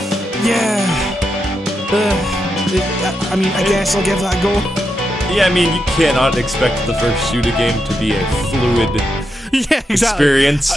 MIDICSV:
0, 0, Header, 1, 5, 480
1, 0, Start_track
1, 0, Tempo, 443131
1, 1331, Time_signature, 7, 3, 24, 8
1, 11232, End_track
2, 0, Start_track
2, 0, Title_t, "Clean electric guitar"
2, 0, Program_c, 0, 27
2, 5, Note_on_c, 0, 73, 78
2, 123, Note_off_c, 0, 73, 0
2, 128, Note_on_c, 0, 74, 84
2, 248, Note_on_c, 0, 71, 80
2, 249, Note_off_c, 0, 74, 0
2, 370, Note_off_c, 0, 71, 0
2, 370, Note_on_c, 0, 67, 82
2, 488, Note_on_c, 0, 73, 80
2, 490, Note_off_c, 0, 67, 0
2, 610, Note_off_c, 0, 73, 0
2, 610, Note_on_c, 0, 71, 89
2, 731, Note_off_c, 0, 71, 0
2, 731, Note_on_c, 0, 74, 76
2, 959, Note_off_c, 0, 74, 0
2, 963, Note_on_c, 0, 69, 74
2, 1093, Note_off_c, 0, 69, 0
2, 1093, Note_on_c, 0, 71, 84
2, 1207, Note_off_c, 0, 71, 0
2, 1211, Note_on_c, 0, 74, 71
2, 1326, Note_off_c, 0, 74, 0
2, 1330, Note_on_c, 0, 71, 99
2, 1446, Note_off_c, 0, 71, 0
2, 1450, Note_on_c, 0, 74, 76
2, 1693, Note_off_c, 0, 74, 0
2, 1693, Note_on_c, 0, 71, 74
2, 1808, Note_off_c, 0, 71, 0
2, 1808, Note_on_c, 0, 74, 86
2, 1926, Note_off_c, 0, 74, 0
2, 1930, Note_on_c, 0, 73, 79
2, 2048, Note_off_c, 0, 73, 0
2, 2052, Note_on_c, 0, 71, 80
2, 2172, Note_off_c, 0, 71, 0
2, 2179, Note_on_c, 0, 69, 77
2, 2295, Note_off_c, 0, 69, 0
2, 2299, Note_on_c, 0, 71, 90
2, 2414, Note_off_c, 0, 71, 0
2, 2419, Note_on_c, 0, 73, 75
2, 2655, Note_off_c, 0, 73, 0
2, 2776, Note_on_c, 0, 71, 80
2, 3012, Note_off_c, 0, 71, 0
2, 3012, Note_on_c, 0, 74, 96
2, 3131, Note_on_c, 0, 69, 72
2, 3132, Note_off_c, 0, 74, 0
2, 3250, Note_on_c, 0, 71, 89
2, 3252, Note_off_c, 0, 69, 0
2, 3376, Note_off_c, 0, 71, 0
2, 3376, Note_on_c, 0, 73, 76
2, 3489, Note_off_c, 0, 73, 0
2, 3489, Note_on_c, 0, 74, 88
2, 3609, Note_off_c, 0, 74, 0
2, 3609, Note_on_c, 0, 73, 73
2, 3728, Note_off_c, 0, 73, 0
2, 3728, Note_on_c, 0, 69, 82
2, 3841, Note_off_c, 0, 69, 0
2, 3845, Note_on_c, 0, 74, 81
2, 3957, Note_off_c, 0, 74, 0
2, 3961, Note_on_c, 0, 73, 86
2, 4085, Note_off_c, 0, 73, 0
2, 4085, Note_on_c, 0, 74, 77
2, 4321, Note_on_c, 0, 69, 72
2, 4329, Note_off_c, 0, 74, 0
2, 4442, Note_on_c, 0, 71, 81
2, 4447, Note_off_c, 0, 69, 0
2, 4562, Note_off_c, 0, 71, 0
2, 4562, Note_on_c, 0, 74, 69
2, 4679, Note_off_c, 0, 74, 0
2, 4679, Note_on_c, 0, 71, 97
2, 4795, Note_off_c, 0, 71, 0
2, 4795, Note_on_c, 0, 74, 73
2, 5035, Note_off_c, 0, 74, 0
2, 5039, Note_on_c, 0, 71, 78
2, 5151, Note_off_c, 0, 71, 0
2, 5155, Note_on_c, 0, 74, 86
2, 5285, Note_off_c, 0, 74, 0
2, 5285, Note_on_c, 0, 73, 80
2, 5397, Note_off_c, 0, 73, 0
2, 5401, Note_on_c, 0, 71, 82
2, 5525, Note_on_c, 0, 69, 80
2, 5527, Note_off_c, 0, 71, 0
2, 5642, Note_on_c, 0, 71, 94
2, 5649, Note_off_c, 0, 69, 0
2, 5751, Note_off_c, 0, 71, 0
2, 5755, Note_on_c, 0, 73, 81
2, 6004, Note_off_c, 0, 73, 0
2, 6121, Note_on_c, 0, 71, 85
2, 6357, Note_off_c, 0, 71, 0
2, 6362, Note_on_c, 0, 73, 102
2, 6476, Note_off_c, 0, 73, 0
2, 6476, Note_on_c, 0, 69, 78
2, 6597, Note_off_c, 0, 69, 0
2, 6601, Note_on_c, 0, 71, 85
2, 6722, Note_off_c, 0, 71, 0
2, 6727, Note_on_c, 0, 73, 79
2, 6844, Note_off_c, 0, 73, 0
2, 6844, Note_on_c, 0, 76, 96
2, 6964, Note_off_c, 0, 76, 0
2, 6969, Note_on_c, 0, 73, 81
2, 7088, Note_on_c, 0, 69, 86
2, 7091, Note_off_c, 0, 73, 0
2, 7211, Note_off_c, 0, 69, 0
2, 7218, Note_on_c, 0, 74, 79
2, 7331, Note_off_c, 0, 74, 0
2, 7335, Note_on_c, 0, 73, 93
2, 7455, Note_off_c, 0, 73, 0
2, 7460, Note_on_c, 0, 76, 78
2, 7694, Note_on_c, 0, 71, 77
2, 7697, Note_off_c, 0, 76, 0
2, 7814, Note_off_c, 0, 71, 0
2, 7820, Note_on_c, 0, 73, 91
2, 7932, Note_off_c, 0, 73, 0
2, 7936, Note_on_c, 0, 76, 73
2, 8050, Note_off_c, 0, 76, 0
2, 8054, Note_on_c, 0, 73, 97
2, 8174, Note_off_c, 0, 73, 0
2, 8179, Note_on_c, 0, 76, 72
2, 8413, Note_off_c, 0, 76, 0
2, 8417, Note_on_c, 0, 73, 74
2, 8539, Note_off_c, 0, 73, 0
2, 8539, Note_on_c, 0, 76, 86
2, 8659, Note_off_c, 0, 76, 0
2, 8659, Note_on_c, 0, 73, 78
2, 8778, Note_off_c, 0, 73, 0
2, 8778, Note_on_c, 0, 71, 84
2, 8896, Note_off_c, 0, 71, 0
2, 8899, Note_on_c, 0, 69, 83
2, 9016, Note_off_c, 0, 69, 0
2, 9017, Note_on_c, 0, 71, 90
2, 9136, Note_off_c, 0, 71, 0
2, 9140, Note_on_c, 0, 73, 77
2, 9377, Note_off_c, 0, 73, 0
2, 9506, Note_on_c, 0, 71, 80
2, 9740, Note_off_c, 0, 71, 0
2, 9746, Note_on_c, 0, 67, 89
2, 9963, Note_off_c, 0, 67, 0
2, 11232, End_track
3, 0, Start_track
3, 0, Title_t, "Overdriven electric guitar"
3, 0, Program_c, 1, 29
3, 359, Note_on_c, 1, 67, 106
3, 369, Note_on_c, 1, 62, 98
3, 371, Note_on_c, 1, 59, 89
3, 378, Note_on_c, 1, 55, 77
3, 677, Note_off_c, 1, 67, 0
3, 682, Note_off_c, 1, 62, 0
3, 683, Note_off_c, 1, 59, 0
3, 686, Note_off_c, 1, 55, 0
3, 849, Note_on_c, 1, 67, 104
3, 852, Note_on_c, 1, 62, 92
3, 854, Note_on_c, 1, 59, 85
3, 860, Note_on_c, 1, 55, 83
3, 1162, Note_off_c, 1, 67, 0
3, 1163, Note_off_c, 1, 62, 0
3, 1164, Note_off_c, 1, 59, 0
3, 1167, Note_off_c, 1, 55, 0
3, 1321, Note_on_c, 1, 55, 88
3, 1328, Note_on_c, 1, 59, 101
3, 1330, Note_on_c, 1, 62, 101
3, 1330, Note_on_c, 1, 67, 110
3, 1638, Note_off_c, 1, 55, 0
3, 1642, Note_off_c, 1, 59, 0
3, 1642, Note_off_c, 1, 67, 0
3, 1643, Note_off_c, 1, 62, 0
3, 2043, Note_on_c, 1, 67, 96
3, 2054, Note_on_c, 1, 62, 99
3, 2056, Note_on_c, 1, 59, 86
3, 2058, Note_on_c, 1, 55, 80
3, 2360, Note_off_c, 1, 67, 0
3, 2365, Note_off_c, 1, 62, 0
3, 2366, Note_off_c, 1, 59, 0
3, 2367, Note_off_c, 1, 55, 0
3, 2518, Note_on_c, 1, 67, 106
3, 2527, Note_on_c, 1, 59, 87
3, 2528, Note_on_c, 1, 62, 90
3, 2532, Note_on_c, 1, 55, 84
3, 2837, Note_off_c, 1, 67, 0
3, 2841, Note_off_c, 1, 59, 0
3, 2842, Note_off_c, 1, 62, 0
3, 2844, Note_off_c, 1, 55, 0
3, 3004, Note_on_c, 1, 54, 91
3, 3008, Note_on_c, 1, 59, 92
3, 3013, Note_on_c, 1, 62, 107
3, 3015, Note_on_c, 1, 66, 101
3, 3320, Note_off_c, 1, 54, 0
3, 3322, Note_off_c, 1, 59, 0
3, 3324, Note_off_c, 1, 62, 0
3, 3326, Note_off_c, 1, 66, 0
3, 3718, Note_on_c, 1, 66, 105
3, 3726, Note_on_c, 1, 59, 89
3, 3726, Note_on_c, 1, 62, 94
3, 3733, Note_on_c, 1, 54, 82
3, 4038, Note_off_c, 1, 66, 0
3, 4041, Note_off_c, 1, 59, 0
3, 4041, Note_off_c, 1, 62, 0
3, 4045, Note_off_c, 1, 54, 0
3, 4195, Note_on_c, 1, 66, 102
3, 4196, Note_on_c, 1, 62, 99
3, 4200, Note_on_c, 1, 59, 87
3, 4206, Note_on_c, 1, 54, 84
3, 4516, Note_off_c, 1, 62, 0
3, 4516, Note_off_c, 1, 66, 0
3, 4518, Note_off_c, 1, 59, 0
3, 4522, Note_off_c, 1, 54, 0
3, 4680, Note_on_c, 1, 54, 94
3, 4683, Note_on_c, 1, 62, 102
3, 4684, Note_on_c, 1, 59, 100
3, 4696, Note_on_c, 1, 66, 104
3, 4999, Note_off_c, 1, 54, 0
3, 5000, Note_off_c, 1, 62, 0
3, 5001, Note_off_c, 1, 59, 0
3, 5007, Note_off_c, 1, 66, 0
3, 5395, Note_on_c, 1, 66, 100
3, 5396, Note_on_c, 1, 59, 96
3, 5400, Note_on_c, 1, 62, 102
3, 5405, Note_on_c, 1, 54, 83
3, 5716, Note_off_c, 1, 66, 0
3, 5717, Note_off_c, 1, 59, 0
3, 5719, Note_off_c, 1, 62, 0
3, 5721, Note_off_c, 1, 54, 0
3, 5865, Note_on_c, 1, 66, 101
3, 5867, Note_on_c, 1, 62, 102
3, 5876, Note_on_c, 1, 54, 76
3, 5876, Note_on_c, 1, 59, 80
3, 6191, Note_off_c, 1, 66, 0
3, 6193, Note_off_c, 1, 62, 0
3, 6197, Note_off_c, 1, 54, 0
3, 6197, Note_off_c, 1, 59, 0
3, 6354, Note_on_c, 1, 52, 99
3, 6364, Note_on_c, 1, 57, 105
3, 6366, Note_on_c, 1, 67, 98
3, 6367, Note_on_c, 1, 61, 109
3, 6676, Note_off_c, 1, 52, 0
3, 6681, Note_off_c, 1, 57, 0
3, 6682, Note_off_c, 1, 61, 0
3, 6682, Note_off_c, 1, 67, 0
3, 7080, Note_on_c, 1, 67, 97
3, 7082, Note_on_c, 1, 61, 98
3, 7085, Note_on_c, 1, 57, 97
3, 7089, Note_on_c, 1, 52, 84
3, 7399, Note_off_c, 1, 67, 0
3, 7400, Note_off_c, 1, 61, 0
3, 7402, Note_off_c, 1, 57, 0
3, 7404, Note_off_c, 1, 52, 0
3, 7564, Note_on_c, 1, 67, 108
3, 7571, Note_on_c, 1, 61, 95
3, 7572, Note_on_c, 1, 57, 89
3, 7582, Note_on_c, 1, 52, 80
3, 7881, Note_off_c, 1, 67, 0
3, 7885, Note_off_c, 1, 57, 0
3, 7885, Note_off_c, 1, 61, 0
3, 7890, Note_off_c, 1, 52, 0
3, 8056, Note_on_c, 1, 52, 92
3, 8057, Note_on_c, 1, 57, 106
3, 8059, Note_on_c, 1, 61, 100
3, 8068, Note_on_c, 1, 67, 114
3, 8367, Note_off_c, 1, 52, 0
3, 8367, Note_off_c, 1, 57, 0
3, 8369, Note_off_c, 1, 61, 0
3, 8373, Note_off_c, 1, 67, 0
3, 8771, Note_on_c, 1, 67, 103
3, 8773, Note_on_c, 1, 61, 100
3, 8780, Note_on_c, 1, 57, 92
3, 8783, Note_on_c, 1, 52, 79
3, 9084, Note_off_c, 1, 67, 0
3, 9086, Note_off_c, 1, 61, 0
3, 9089, Note_off_c, 1, 57, 0
3, 9091, Note_off_c, 1, 52, 0
3, 9248, Note_on_c, 1, 67, 105
3, 9251, Note_on_c, 1, 61, 95
3, 9255, Note_on_c, 1, 57, 82
3, 9263, Note_on_c, 1, 52, 88
3, 9563, Note_off_c, 1, 67, 0
3, 9564, Note_off_c, 1, 61, 0
3, 9567, Note_off_c, 1, 57, 0
3, 9570, Note_off_c, 1, 52, 0
3, 9726, Note_on_c, 1, 43, 99
3, 9736, Note_on_c, 1, 50, 101
3, 9736, Note_on_c, 1, 55, 107
3, 9742, Note_on_c, 1, 59, 110
3, 9748, Note_on_c, 1, 62, 123
3, 9922, Note_off_c, 1, 43, 0
3, 9927, Note_off_c, 1, 50, 0
3, 9927, Note_off_c, 1, 55, 0
3, 9930, Note_off_c, 1, 59, 0
3, 9933, Note_off_c, 1, 62, 0
3, 11232, End_track
4, 0, Start_track
4, 0, Title_t, "Fingered electric bass"
4, 0, Program_c, 2, 33
4, 0, Note_on_c, 2, 43, 115
4, 253, Note_off_c, 2, 43, 0
4, 369, Note_on_c, 2, 47, 88
4, 1181, Note_off_c, 2, 47, 0
4, 1319, Note_on_c, 2, 43, 117
4, 1527, Note_off_c, 2, 43, 0
4, 1562, Note_on_c, 2, 43, 92
4, 1971, Note_off_c, 2, 43, 0
4, 2047, Note_on_c, 2, 43, 85
4, 2251, Note_off_c, 2, 43, 0
4, 2286, Note_on_c, 2, 42, 114
4, 2896, Note_off_c, 2, 42, 0
4, 3001, Note_on_c, 2, 35, 109
4, 3614, Note_off_c, 2, 35, 0
4, 3728, Note_on_c, 2, 38, 85
4, 4541, Note_off_c, 2, 38, 0
4, 4681, Note_on_c, 2, 35, 112
4, 4889, Note_off_c, 2, 35, 0
4, 4919, Note_on_c, 2, 35, 94
4, 5330, Note_off_c, 2, 35, 0
4, 5400, Note_on_c, 2, 35, 94
4, 5608, Note_off_c, 2, 35, 0
4, 5637, Note_on_c, 2, 33, 105
4, 6252, Note_off_c, 2, 33, 0
4, 6360, Note_on_c, 2, 37, 110
4, 6974, Note_off_c, 2, 37, 0
4, 7080, Note_on_c, 2, 37, 91
4, 7896, Note_off_c, 2, 37, 0
4, 8049, Note_on_c, 2, 37, 120
4, 8254, Note_off_c, 2, 37, 0
4, 8296, Note_on_c, 2, 37, 91
4, 8701, Note_off_c, 2, 37, 0
4, 8775, Note_on_c, 2, 37, 89
4, 8977, Note_off_c, 2, 37, 0
4, 9009, Note_on_c, 2, 31, 115
4, 9619, Note_off_c, 2, 31, 0
4, 9733, Note_on_c, 2, 31, 103
4, 9957, Note_off_c, 2, 31, 0
4, 11232, End_track
5, 0, Start_track
5, 0, Title_t, "Drums"
5, 118, Note_on_c, 9, 51, 109
5, 129, Note_on_c, 9, 38, 115
5, 226, Note_off_c, 9, 51, 0
5, 238, Note_off_c, 9, 38, 0
5, 358, Note_on_c, 9, 51, 85
5, 370, Note_on_c, 9, 38, 36
5, 466, Note_off_c, 9, 51, 0
5, 478, Note_off_c, 9, 38, 0
5, 607, Note_on_c, 9, 51, 99
5, 619, Note_on_c, 9, 38, 36
5, 715, Note_off_c, 9, 51, 0
5, 727, Note_off_c, 9, 38, 0
5, 845, Note_on_c, 9, 51, 78
5, 857, Note_on_c, 9, 38, 36
5, 953, Note_off_c, 9, 51, 0
5, 965, Note_off_c, 9, 38, 0
5, 1083, Note_on_c, 9, 51, 83
5, 1095, Note_on_c, 9, 38, 35
5, 1191, Note_off_c, 9, 51, 0
5, 1203, Note_off_c, 9, 38, 0
5, 1318, Note_on_c, 9, 51, 116
5, 1322, Note_on_c, 9, 36, 125
5, 1427, Note_off_c, 9, 51, 0
5, 1430, Note_off_c, 9, 36, 0
5, 1559, Note_on_c, 9, 51, 75
5, 1563, Note_on_c, 9, 36, 79
5, 1571, Note_on_c, 9, 38, 35
5, 1667, Note_off_c, 9, 51, 0
5, 1671, Note_off_c, 9, 36, 0
5, 1679, Note_off_c, 9, 38, 0
5, 1796, Note_on_c, 9, 51, 105
5, 1808, Note_on_c, 9, 38, 116
5, 1904, Note_off_c, 9, 51, 0
5, 1916, Note_off_c, 9, 38, 0
5, 2037, Note_on_c, 9, 51, 80
5, 2145, Note_off_c, 9, 51, 0
5, 2278, Note_on_c, 9, 51, 112
5, 2283, Note_on_c, 9, 36, 102
5, 2386, Note_off_c, 9, 51, 0
5, 2392, Note_off_c, 9, 36, 0
5, 2522, Note_on_c, 9, 51, 93
5, 2630, Note_off_c, 9, 51, 0
5, 2650, Note_on_c, 9, 48, 73
5, 2758, Note_off_c, 9, 48, 0
5, 2775, Note_on_c, 9, 38, 74
5, 2883, Note_off_c, 9, 38, 0
5, 2891, Note_on_c, 9, 38, 114
5, 2997, Note_on_c, 9, 49, 109
5, 2997, Note_on_c, 9, 55, 91
5, 2999, Note_off_c, 9, 38, 0
5, 3002, Note_on_c, 9, 36, 124
5, 3106, Note_off_c, 9, 49, 0
5, 3106, Note_off_c, 9, 55, 0
5, 3111, Note_off_c, 9, 36, 0
5, 3237, Note_on_c, 9, 51, 80
5, 3346, Note_off_c, 9, 51, 0
5, 3474, Note_on_c, 9, 51, 108
5, 3486, Note_on_c, 9, 38, 112
5, 3583, Note_off_c, 9, 51, 0
5, 3595, Note_off_c, 9, 38, 0
5, 3720, Note_on_c, 9, 51, 87
5, 3829, Note_off_c, 9, 51, 0
5, 3961, Note_on_c, 9, 51, 101
5, 4069, Note_off_c, 9, 51, 0
5, 4200, Note_on_c, 9, 51, 78
5, 4308, Note_off_c, 9, 51, 0
5, 4440, Note_on_c, 9, 51, 76
5, 4549, Note_off_c, 9, 51, 0
5, 4675, Note_on_c, 9, 51, 112
5, 4681, Note_on_c, 9, 36, 122
5, 4783, Note_off_c, 9, 51, 0
5, 4790, Note_off_c, 9, 36, 0
5, 4921, Note_on_c, 9, 51, 80
5, 4922, Note_on_c, 9, 36, 82
5, 4933, Note_on_c, 9, 38, 38
5, 5029, Note_off_c, 9, 51, 0
5, 5031, Note_off_c, 9, 36, 0
5, 5041, Note_off_c, 9, 38, 0
5, 5158, Note_on_c, 9, 51, 111
5, 5170, Note_on_c, 9, 38, 117
5, 5266, Note_off_c, 9, 51, 0
5, 5278, Note_off_c, 9, 38, 0
5, 5400, Note_on_c, 9, 51, 80
5, 5508, Note_off_c, 9, 51, 0
5, 5637, Note_on_c, 9, 51, 108
5, 5641, Note_on_c, 9, 36, 108
5, 5649, Note_on_c, 9, 38, 34
5, 5745, Note_off_c, 9, 51, 0
5, 5749, Note_off_c, 9, 36, 0
5, 5757, Note_off_c, 9, 38, 0
5, 5881, Note_on_c, 9, 51, 88
5, 5990, Note_off_c, 9, 51, 0
5, 6124, Note_on_c, 9, 51, 84
5, 6232, Note_off_c, 9, 51, 0
5, 6362, Note_on_c, 9, 51, 124
5, 6363, Note_on_c, 9, 36, 116
5, 6470, Note_off_c, 9, 51, 0
5, 6472, Note_off_c, 9, 36, 0
5, 6606, Note_on_c, 9, 51, 83
5, 6714, Note_off_c, 9, 51, 0
5, 6850, Note_on_c, 9, 51, 115
5, 6861, Note_on_c, 9, 38, 115
5, 6958, Note_off_c, 9, 51, 0
5, 6970, Note_off_c, 9, 38, 0
5, 7094, Note_on_c, 9, 51, 85
5, 7203, Note_off_c, 9, 51, 0
5, 7330, Note_on_c, 9, 51, 108
5, 7342, Note_on_c, 9, 38, 36
5, 7438, Note_off_c, 9, 51, 0
5, 7450, Note_off_c, 9, 38, 0
5, 7578, Note_on_c, 9, 51, 88
5, 7590, Note_on_c, 9, 38, 38
5, 7686, Note_off_c, 9, 51, 0
5, 7698, Note_off_c, 9, 38, 0
5, 7814, Note_on_c, 9, 51, 85
5, 7922, Note_off_c, 9, 51, 0
5, 8052, Note_on_c, 9, 36, 121
5, 8052, Note_on_c, 9, 51, 118
5, 8160, Note_off_c, 9, 36, 0
5, 8160, Note_off_c, 9, 51, 0
5, 8312, Note_on_c, 9, 38, 70
5, 8420, Note_off_c, 9, 38, 0
5, 8550, Note_on_c, 9, 38, 80
5, 8658, Note_off_c, 9, 38, 0
5, 8660, Note_on_c, 9, 48, 66
5, 8769, Note_off_c, 9, 48, 0
5, 8779, Note_on_c, 9, 48, 81
5, 8888, Note_off_c, 9, 48, 0
5, 9012, Note_on_c, 9, 47, 92
5, 9013, Note_on_c, 9, 36, 112
5, 9120, Note_off_c, 9, 47, 0
5, 9122, Note_off_c, 9, 36, 0
5, 9135, Note_on_c, 9, 45, 81
5, 9244, Note_off_c, 9, 45, 0
5, 9254, Note_on_c, 9, 45, 107
5, 9362, Note_off_c, 9, 45, 0
5, 9491, Note_on_c, 9, 43, 110
5, 9599, Note_off_c, 9, 43, 0
5, 9613, Note_on_c, 9, 43, 95
5, 9722, Note_off_c, 9, 43, 0
5, 9731, Note_on_c, 9, 43, 107
5, 9731, Note_on_c, 9, 53, 94
5, 9734, Note_on_c, 9, 36, 114
5, 9840, Note_off_c, 9, 43, 0
5, 9840, Note_off_c, 9, 53, 0
5, 9842, Note_off_c, 9, 36, 0
5, 11232, End_track
0, 0, End_of_file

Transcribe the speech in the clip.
yeah, uh, it, I, I mean, I It- guess I'll give that a go. Yeah, I mean, you cannot expect the first Suda game to be a fluid yeah, exactly. experience.